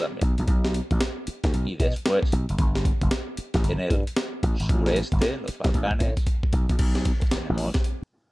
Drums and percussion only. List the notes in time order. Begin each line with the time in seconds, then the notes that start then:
0.21 kick, closed hi-hat
0.38 closed hi-hat
0.48 kick, closed hi-hat
0.65 snare
0.74 closed hi-hat
0.91 kick, closed hi-hat
1.01 snare, closed hi-hat
1.27 closed hi-hat
1.44 kick, snare, closed hi-hat
1.54 closed hi-hat
1.80 kick, closed hi-hat
1.96 closed hi-hat
2.06 snare, closed hi-hat
2.23 kick
2.32 closed hi-hat
2.49 closed hi-hat
2.58 kick, closed hi-hat
2.75 snare
2.85 kick, closed hi-hat
3.01 kick, closed hi-hat
3.11 snare, closed hi-hat
3.37 closed hi-hat
3.54 kick, snare, closed hi-hat
3.64 closed hi-hat
3.90 kick, closed hi-hat
4.07 closed hi-hat
4.17 snare, closed hi-hat
4.43 kick, closed hi-hat
4.60 closed hi-hat
4.69 kick, closed hi-hat
4.86 snare
4.96 closed hi-hat
5.12 kick, closed hi-hat
5.22 snare, closed hi-hat
5.48 closed hi-hat
5.64 kick, snare, closed hi-hat
5.74 kick, closed hi-hat
5.91 kick
6.00 kick, closed hi-hat
6.17 kick, closed hi-hat
6.27 kick, closed hi-hat
6.43 kick
6.53 kick, closed hi-hat
6.69 kick, closed hi-hat
6.79 kick, closed hi-hat, crash
6.95 snare
7.05 kick, closed hi-hat
7.21 kick, closed hi-hat
7.31 snare, closed hi-hat
7.58 open hi-hat
7.74 kick, snare, closed hi-hat
7.84 closed hi-hat